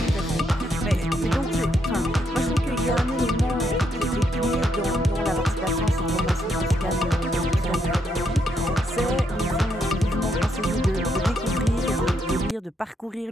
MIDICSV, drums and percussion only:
0, 0, Header, 1, 2, 480
1, 0, Start_track
1, 0, Tempo, 413793
1, 97, Time_signature, 4, 2, 24, 8
1, 14507, End_track
2, 0, Start_track
2, 0, Title_t, "Drums"
2, 97, Note_on_c, 9, 36, 112
2, 97, Note_on_c, 9, 42, 76
2, 97, Note_on_c, 9, 49, 109
2, 213, Note_off_c, 9, 36, 0
2, 213, Note_off_c, 9, 42, 0
2, 213, Note_off_c, 9, 49, 0
2, 217, Note_on_c, 9, 42, 69
2, 217, Note_on_c, 9, 76, 40
2, 333, Note_off_c, 9, 42, 0
2, 333, Note_off_c, 9, 76, 0
2, 337, Note_on_c, 9, 46, 104
2, 453, Note_off_c, 9, 46, 0
2, 457, Note_on_c, 9, 42, 72
2, 457, Note_on_c, 9, 76, 80
2, 573, Note_off_c, 9, 42, 0
2, 573, Note_off_c, 9, 76, 0
2, 577, Note_on_c, 9, 36, 116
2, 577, Note_on_c, 9, 39, 122
2, 577, Note_on_c, 9, 42, 70
2, 693, Note_off_c, 9, 36, 0
2, 693, Note_off_c, 9, 39, 0
2, 693, Note_off_c, 9, 42, 0
2, 697, Note_on_c, 9, 42, 72
2, 697, Note_on_c, 9, 76, 43
2, 813, Note_off_c, 9, 42, 0
2, 813, Note_off_c, 9, 76, 0
2, 817, Note_on_c, 9, 46, 113
2, 933, Note_off_c, 9, 46, 0
2, 937, Note_on_c, 9, 42, 69
2, 1053, Note_off_c, 9, 42, 0
2, 1057, Note_on_c, 9, 36, 126
2, 1057, Note_on_c, 9, 42, 67
2, 1057, Note_on_c, 9, 76, 40
2, 1173, Note_off_c, 9, 36, 0
2, 1173, Note_off_c, 9, 42, 0
2, 1173, Note_off_c, 9, 76, 0
2, 1176, Note_on_c, 9, 42, 72
2, 1292, Note_off_c, 9, 42, 0
2, 1297, Note_on_c, 9, 46, 105
2, 1297, Note_on_c, 9, 76, 78
2, 1413, Note_off_c, 9, 46, 0
2, 1413, Note_off_c, 9, 76, 0
2, 1417, Note_on_c, 9, 42, 70
2, 1533, Note_off_c, 9, 42, 0
2, 1537, Note_on_c, 9, 36, 115
2, 1537, Note_on_c, 9, 39, 127
2, 1537, Note_on_c, 9, 42, 69
2, 1537, Note_on_c, 9, 76, 40
2, 1653, Note_off_c, 9, 36, 0
2, 1653, Note_off_c, 9, 39, 0
2, 1653, Note_off_c, 9, 42, 0
2, 1653, Note_off_c, 9, 76, 0
2, 1657, Note_on_c, 9, 42, 73
2, 1773, Note_off_c, 9, 42, 0
2, 1777, Note_on_c, 9, 46, 102
2, 1893, Note_off_c, 9, 46, 0
2, 1897, Note_on_c, 9, 42, 73
2, 1897, Note_on_c, 9, 76, 43
2, 2013, Note_off_c, 9, 42, 0
2, 2013, Note_off_c, 9, 76, 0
2, 2017, Note_on_c, 9, 36, 118
2, 2017, Note_on_c, 9, 42, 73
2, 2133, Note_off_c, 9, 36, 0
2, 2133, Note_off_c, 9, 42, 0
2, 2137, Note_on_c, 9, 42, 64
2, 2137, Note_on_c, 9, 76, 72
2, 2253, Note_off_c, 9, 42, 0
2, 2253, Note_off_c, 9, 76, 0
2, 2257, Note_on_c, 9, 46, 103
2, 2373, Note_off_c, 9, 46, 0
2, 2377, Note_on_c, 9, 42, 62
2, 2377, Note_on_c, 9, 76, 37
2, 2493, Note_off_c, 9, 42, 0
2, 2493, Note_off_c, 9, 76, 0
2, 2497, Note_on_c, 9, 36, 127
2, 2497, Note_on_c, 9, 39, 123
2, 2497, Note_on_c, 9, 42, 70
2, 2613, Note_off_c, 9, 36, 0
2, 2613, Note_off_c, 9, 39, 0
2, 2613, Note_off_c, 9, 42, 0
2, 2617, Note_on_c, 9, 42, 73
2, 2733, Note_off_c, 9, 42, 0
2, 2737, Note_on_c, 9, 46, 112
2, 2737, Note_on_c, 9, 76, 38
2, 2853, Note_off_c, 9, 46, 0
2, 2853, Note_off_c, 9, 76, 0
2, 2857, Note_on_c, 9, 42, 63
2, 2973, Note_off_c, 9, 42, 0
2, 2977, Note_on_c, 9, 36, 127
2, 2977, Note_on_c, 9, 42, 70
2, 2977, Note_on_c, 9, 76, 75
2, 3093, Note_off_c, 9, 36, 0
2, 3093, Note_off_c, 9, 42, 0
2, 3093, Note_off_c, 9, 76, 0
2, 3097, Note_on_c, 9, 42, 73
2, 3213, Note_off_c, 9, 42, 0
2, 3217, Note_on_c, 9, 46, 110
2, 3217, Note_on_c, 9, 76, 38
2, 3333, Note_off_c, 9, 46, 0
2, 3333, Note_off_c, 9, 76, 0
2, 3337, Note_on_c, 9, 42, 65
2, 3453, Note_off_c, 9, 42, 0
2, 3457, Note_on_c, 9, 36, 121
2, 3457, Note_on_c, 9, 39, 127
2, 3457, Note_on_c, 9, 42, 68
2, 3573, Note_off_c, 9, 36, 0
2, 3573, Note_off_c, 9, 39, 0
2, 3573, Note_off_c, 9, 42, 0
2, 3577, Note_on_c, 9, 42, 73
2, 3577, Note_on_c, 9, 76, 41
2, 3693, Note_off_c, 9, 42, 0
2, 3693, Note_off_c, 9, 76, 0
2, 3697, Note_on_c, 9, 46, 109
2, 3813, Note_off_c, 9, 46, 0
2, 3817, Note_on_c, 9, 42, 69
2, 3817, Note_on_c, 9, 76, 78
2, 3933, Note_off_c, 9, 42, 0
2, 3933, Note_off_c, 9, 76, 0
2, 3937, Note_on_c, 9, 36, 118
2, 3937, Note_on_c, 9, 42, 70
2, 4053, Note_off_c, 9, 36, 0
2, 4053, Note_off_c, 9, 42, 0
2, 4057, Note_on_c, 9, 42, 63
2, 4057, Note_on_c, 9, 76, 38
2, 4173, Note_off_c, 9, 42, 0
2, 4173, Note_off_c, 9, 76, 0
2, 4177, Note_on_c, 9, 46, 112
2, 4293, Note_off_c, 9, 46, 0
2, 4297, Note_on_c, 9, 42, 63
2, 4413, Note_off_c, 9, 42, 0
2, 4417, Note_on_c, 9, 36, 126
2, 4417, Note_on_c, 9, 39, 124
2, 4417, Note_on_c, 9, 42, 66
2, 4417, Note_on_c, 9, 76, 40
2, 4533, Note_off_c, 9, 36, 0
2, 4533, Note_off_c, 9, 39, 0
2, 4533, Note_off_c, 9, 42, 0
2, 4533, Note_off_c, 9, 76, 0
2, 4537, Note_on_c, 9, 42, 67
2, 4653, Note_off_c, 9, 42, 0
2, 4657, Note_on_c, 9, 46, 109
2, 4657, Note_on_c, 9, 76, 75
2, 4773, Note_off_c, 9, 46, 0
2, 4773, Note_off_c, 9, 76, 0
2, 4777, Note_on_c, 9, 42, 63
2, 4893, Note_off_c, 9, 42, 0
2, 4897, Note_on_c, 9, 36, 127
2, 4897, Note_on_c, 9, 42, 65
2, 4897, Note_on_c, 9, 76, 37
2, 5013, Note_off_c, 9, 36, 0
2, 5013, Note_off_c, 9, 42, 0
2, 5013, Note_off_c, 9, 76, 0
2, 5017, Note_on_c, 9, 42, 69
2, 5133, Note_off_c, 9, 42, 0
2, 5137, Note_on_c, 9, 46, 110
2, 5253, Note_off_c, 9, 46, 0
2, 5257, Note_on_c, 9, 42, 63
2, 5257, Note_on_c, 9, 76, 38
2, 5373, Note_off_c, 9, 42, 0
2, 5373, Note_off_c, 9, 76, 0
2, 5377, Note_on_c, 9, 36, 122
2, 5377, Note_on_c, 9, 39, 122
2, 5377, Note_on_c, 9, 42, 70
2, 5493, Note_off_c, 9, 36, 0
2, 5493, Note_off_c, 9, 39, 0
2, 5493, Note_off_c, 9, 42, 0
2, 5497, Note_on_c, 9, 42, 69
2, 5497, Note_on_c, 9, 76, 80
2, 5613, Note_off_c, 9, 42, 0
2, 5613, Note_off_c, 9, 76, 0
2, 5617, Note_on_c, 9, 46, 110
2, 5733, Note_off_c, 9, 46, 0
2, 5737, Note_on_c, 9, 42, 65
2, 5737, Note_on_c, 9, 76, 39
2, 5853, Note_off_c, 9, 42, 0
2, 5853, Note_off_c, 9, 76, 0
2, 5857, Note_on_c, 9, 36, 121
2, 5857, Note_on_c, 9, 42, 69
2, 5973, Note_off_c, 9, 36, 0
2, 5973, Note_off_c, 9, 42, 0
2, 5977, Note_on_c, 9, 42, 65
2, 6093, Note_off_c, 9, 42, 0
2, 6097, Note_on_c, 9, 46, 105
2, 6097, Note_on_c, 9, 76, 38
2, 6213, Note_off_c, 9, 46, 0
2, 6213, Note_off_c, 9, 76, 0
2, 6217, Note_on_c, 9, 42, 65
2, 6333, Note_off_c, 9, 42, 0
2, 6337, Note_on_c, 9, 36, 127
2, 6337, Note_on_c, 9, 39, 120
2, 6337, Note_on_c, 9, 42, 64
2, 6337, Note_on_c, 9, 76, 75
2, 6453, Note_off_c, 9, 36, 0
2, 6453, Note_off_c, 9, 39, 0
2, 6453, Note_off_c, 9, 42, 0
2, 6453, Note_off_c, 9, 76, 0
2, 6457, Note_on_c, 9, 42, 67
2, 6573, Note_off_c, 9, 42, 0
2, 6577, Note_on_c, 9, 46, 112
2, 6577, Note_on_c, 9, 76, 39
2, 6693, Note_off_c, 9, 46, 0
2, 6693, Note_off_c, 9, 76, 0
2, 6697, Note_on_c, 9, 42, 59
2, 6813, Note_off_c, 9, 42, 0
2, 6817, Note_on_c, 9, 36, 125
2, 6817, Note_on_c, 9, 42, 66
2, 6933, Note_off_c, 9, 36, 0
2, 6933, Note_off_c, 9, 42, 0
2, 6937, Note_on_c, 9, 42, 63
2, 6937, Note_on_c, 9, 76, 39
2, 7053, Note_off_c, 9, 42, 0
2, 7053, Note_off_c, 9, 76, 0
2, 7057, Note_on_c, 9, 46, 109
2, 7173, Note_off_c, 9, 46, 0
2, 7177, Note_on_c, 9, 42, 61
2, 7177, Note_on_c, 9, 76, 76
2, 7293, Note_off_c, 9, 42, 0
2, 7293, Note_off_c, 9, 76, 0
2, 7297, Note_on_c, 9, 36, 120
2, 7297, Note_on_c, 9, 39, 125
2, 7297, Note_on_c, 9, 42, 66
2, 7413, Note_off_c, 9, 36, 0
2, 7413, Note_off_c, 9, 39, 0
2, 7413, Note_off_c, 9, 42, 0
2, 7417, Note_on_c, 9, 42, 64
2, 7417, Note_on_c, 9, 76, 40
2, 7533, Note_off_c, 9, 42, 0
2, 7533, Note_off_c, 9, 76, 0
2, 7537, Note_on_c, 9, 46, 110
2, 7653, Note_off_c, 9, 46, 0
2, 7657, Note_on_c, 9, 42, 61
2, 7773, Note_off_c, 9, 42, 0
2, 7777, Note_on_c, 9, 36, 121
2, 7777, Note_on_c, 9, 42, 68
2, 7893, Note_off_c, 9, 36, 0
2, 7893, Note_off_c, 9, 42, 0
2, 7897, Note_on_c, 9, 42, 65
2, 7897, Note_on_c, 9, 76, 38
2, 8013, Note_off_c, 9, 42, 0
2, 8013, Note_off_c, 9, 76, 0
2, 8017, Note_on_c, 9, 46, 100
2, 8133, Note_off_c, 9, 46, 0
2, 8137, Note_on_c, 9, 76, 78
2, 8253, Note_off_c, 9, 76, 0
2, 8257, Note_on_c, 9, 36, 118
2, 8257, Note_on_c, 9, 39, 117
2, 8257, Note_on_c, 9, 42, 63
2, 8373, Note_off_c, 9, 36, 0
2, 8373, Note_off_c, 9, 39, 0
2, 8373, Note_off_c, 9, 42, 0
2, 8377, Note_on_c, 9, 42, 70
2, 8377, Note_on_c, 9, 76, 43
2, 8493, Note_off_c, 9, 42, 0
2, 8493, Note_off_c, 9, 76, 0
2, 8497, Note_on_c, 9, 46, 106
2, 8613, Note_off_c, 9, 46, 0
2, 8617, Note_on_c, 9, 42, 61
2, 8733, Note_off_c, 9, 42, 0
2, 8737, Note_on_c, 9, 36, 125
2, 8737, Note_on_c, 9, 42, 64
2, 8737, Note_on_c, 9, 76, 41
2, 8853, Note_off_c, 9, 36, 0
2, 8853, Note_off_c, 9, 42, 0
2, 8853, Note_off_c, 9, 76, 0
2, 8857, Note_on_c, 9, 42, 68
2, 8973, Note_off_c, 9, 42, 0
2, 8977, Note_on_c, 9, 46, 103
2, 8977, Note_on_c, 9, 76, 78
2, 9093, Note_off_c, 9, 46, 0
2, 9093, Note_off_c, 9, 76, 0
2, 9097, Note_on_c, 9, 42, 60
2, 9213, Note_off_c, 9, 42, 0
2, 9217, Note_on_c, 9, 36, 110
2, 9217, Note_on_c, 9, 39, 120
2, 9217, Note_on_c, 9, 42, 68
2, 9217, Note_on_c, 9, 76, 44
2, 9333, Note_off_c, 9, 36, 0
2, 9333, Note_off_c, 9, 39, 0
2, 9333, Note_off_c, 9, 42, 0
2, 9333, Note_off_c, 9, 76, 0
2, 9337, Note_on_c, 9, 42, 69
2, 9453, Note_off_c, 9, 42, 0
2, 9457, Note_on_c, 9, 46, 109
2, 9573, Note_off_c, 9, 46, 0
2, 9577, Note_on_c, 9, 42, 66
2, 9577, Note_on_c, 9, 76, 40
2, 9693, Note_off_c, 9, 42, 0
2, 9693, Note_off_c, 9, 76, 0
2, 9697, Note_on_c, 9, 36, 113
2, 9697, Note_on_c, 9, 42, 70
2, 9813, Note_off_c, 9, 36, 0
2, 9813, Note_off_c, 9, 42, 0
2, 9817, Note_on_c, 9, 42, 64
2, 9817, Note_on_c, 9, 76, 84
2, 9933, Note_off_c, 9, 42, 0
2, 9933, Note_off_c, 9, 76, 0
2, 9937, Note_on_c, 9, 46, 106
2, 10053, Note_off_c, 9, 46, 0
2, 10057, Note_on_c, 9, 42, 64
2, 10057, Note_on_c, 9, 76, 43
2, 10173, Note_off_c, 9, 42, 0
2, 10173, Note_off_c, 9, 76, 0
2, 10177, Note_on_c, 9, 36, 117
2, 10177, Note_on_c, 9, 39, 119
2, 10177, Note_on_c, 9, 42, 66
2, 10293, Note_off_c, 9, 36, 0
2, 10293, Note_off_c, 9, 39, 0
2, 10293, Note_off_c, 9, 42, 0
2, 10297, Note_on_c, 9, 42, 70
2, 10413, Note_off_c, 9, 42, 0
2, 10417, Note_on_c, 9, 46, 108
2, 10417, Note_on_c, 9, 76, 44
2, 10533, Note_off_c, 9, 46, 0
2, 10533, Note_off_c, 9, 76, 0
2, 10537, Note_on_c, 9, 42, 61
2, 10653, Note_off_c, 9, 42, 0
2, 10657, Note_on_c, 9, 36, 116
2, 10657, Note_on_c, 9, 42, 69
2, 10657, Note_on_c, 9, 76, 82
2, 10773, Note_off_c, 9, 36, 0
2, 10773, Note_off_c, 9, 42, 0
2, 10773, Note_off_c, 9, 76, 0
2, 10777, Note_on_c, 9, 42, 65
2, 10893, Note_off_c, 9, 42, 0
2, 10897, Note_on_c, 9, 46, 105
2, 10897, Note_on_c, 9, 76, 40
2, 11013, Note_off_c, 9, 46, 0
2, 11013, Note_off_c, 9, 76, 0
2, 11017, Note_on_c, 9, 42, 62
2, 11133, Note_off_c, 9, 42, 0
2, 11137, Note_on_c, 9, 36, 113
2, 11137, Note_on_c, 9, 39, 123
2, 11137, Note_on_c, 9, 42, 72
2, 11253, Note_off_c, 9, 36, 0
2, 11253, Note_off_c, 9, 39, 0
2, 11253, Note_off_c, 9, 42, 0
2, 11257, Note_on_c, 9, 42, 66
2, 11257, Note_on_c, 9, 76, 44
2, 11373, Note_off_c, 9, 42, 0
2, 11373, Note_off_c, 9, 76, 0
2, 11377, Note_on_c, 9, 46, 108
2, 11493, Note_off_c, 9, 46, 0
2, 11497, Note_on_c, 9, 42, 66
2, 11497, Note_on_c, 9, 76, 90
2, 11613, Note_off_c, 9, 42, 0
2, 11613, Note_off_c, 9, 76, 0
2, 11617, Note_on_c, 9, 36, 112
2, 11617, Note_on_c, 9, 42, 76
2, 11733, Note_off_c, 9, 36, 0
2, 11733, Note_off_c, 9, 42, 0
2, 11737, Note_on_c, 9, 42, 67
2, 11737, Note_on_c, 9, 76, 42
2, 11853, Note_off_c, 9, 42, 0
2, 11853, Note_off_c, 9, 76, 0
2, 11856, Note_on_c, 9, 46, 100
2, 11972, Note_off_c, 9, 46, 0
2, 11977, Note_on_c, 9, 42, 69
2, 12093, Note_off_c, 9, 42, 0
2, 12097, Note_on_c, 9, 36, 120
2, 12097, Note_on_c, 9, 39, 115
2, 12097, Note_on_c, 9, 42, 69
2, 12097, Note_on_c, 9, 76, 44
2, 12213, Note_off_c, 9, 36, 0
2, 12213, Note_off_c, 9, 39, 0
2, 12213, Note_off_c, 9, 42, 0
2, 12213, Note_off_c, 9, 76, 0
2, 12217, Note_on_c, 9, 42, 73
2, 12333, Note_off_c, 9, 42, 0
2, 12337, Note_on_c, 9, 46, 105
2, 12337, Note_on_c, 9, 76, 84
2, 12453, Note_off_c, 9, 46, 0
2, 12453, Note_off_c, 9, 76, 0
2, 12457, Note_on_c, 9, 42, 65
2, 12573, Note_off_c, 9, 42, 0
2, 12577, Note_on_c, 9, 36, 118
2, 12577, Note_on_c, 9, 42, 70
2, 12577, Note_on_c, 9, 76, 42
2, 12693, Note_off_c, 9, 36, 0
2, 12693, Note_off_c, 9, 42, 0
2, 12693, Note_off_c, 9, 76, 0
2, 12697, Note_on_c, 9, 42, 69
2, 12813, Note_off_c, 9, 42, 0
2, 12817, Note_on_c, 9, 46, 100
2, 12933, Note_off_c, 9, 46, 0
2, 12937, Note_on_c, 9, 42, 67
2, 12937, Note_on_c, 9, 76, 42
2, 13053, Note_off_c, 9, 42, 0
2, 13053, Note_off_c, 9, 76, 0
2, 13057, Note_on_c, 9, 36, 115
2, 13057, Note_on_c, 9, 39, 127
2, 13057, Note_on_c, 9, 42, 71
2, 13173, Note_off_c, 9, 36, 0
2, 13173, Note_off_c, 9, 39, 0
2, 13173, Note_off_c, 9, 42, 0
2, 13177, Note_on_c, 9, 42, 75
2, 13177, Note_on_c, 9, 76, 89
2, 13293, Note_off_c, 9, 42, 0
2, 13293, Note_off_c, 9, 76, 0
2, 13297, Note_on_c, 9, 46, 103
2, 13413, Note_off_c, 9, 46, 0
2, 13417, Note_on_c, 9, 42, 72
2, 13417, Note_on_c, 9, 76, 44
2, 13533, Note_off_c, 9, 42, 0
2, 13533, Note_off_c, 9, 76, 0
2, 13537, Note_on_c, 9, 36, 118
2, 13537, Note_on_c, 9, 42, 74
2, 13653, Note_off_c, 9, 36, 0
2, 13653, Note_off_c, 9, 42, 0
2, 13657, Note_on_c, 9, 46, 59
2, 13773, Note_off_c, 9, 46, 0
2, 13777, Note_on_c, 9, 46, 101
2, 13777, Note_on_c, 9, 76, 41
2, 13893, Note_off_c, 9, 46, 0
2, 13893, Note_off_c, 9, 76, 0
2, 13897, Note_on_c, 9, 42, 68
2, 14013, Note_off_c, 9, 42, 0
2, 14017, Note_on_c, 9, 36, 118
2, 14017, Note_on_c, 9, 39, 117
2, 14017, Note_on_c, 9, 42, 71
2, 14017, Note_on_c, 9, 76, 81
2, 14133, Note_off_c, 9, 36, 0
2, 14133, Note_off_c, 9, 39, 0
2, 14133, Note_off_c, 9, 42, 0
2, 14133, Note_off_c, 9, 76, 0
2, 14137, Note_on_c, 9, 42, 72
2, 14253, Note_off_c, 9, 42, 0
2, 14257, Note_on_c, 9, 46, 103
2, 14257, Note_on_c, 9, 76, 43
2, 14373, Note_off_c, 9, 46, 0
2, 14373, Note_off_c, 9, 76, 0
2, 14377, Note_on_c, 9, 42, 68
2, 14493, Note_off_c, 9, 42, 0
2, 14507, End_track
0, 0, End_of_file